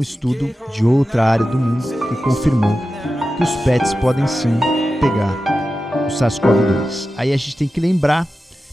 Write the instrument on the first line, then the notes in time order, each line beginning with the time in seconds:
upright piano
1.38 C2 D#6
1.82 D#3 C4 G4
2.01 D6
2.23 D#3 C4 G4 C6
2.63 F2 G#5
3.04 D3 D4 F4
3.21 A#5
3.41 D3 D4 F4 G#5
3.80 G2 G5
4.21 D#3 C4 D#4
4.62 D#3 C4 D#4 A#5
5.03 G2 B5
5.46 D3 D4 F4 G5
5.92 D3 D4 F4 D5
6.42 C2 G2 G3 C4 D#4 G4 C5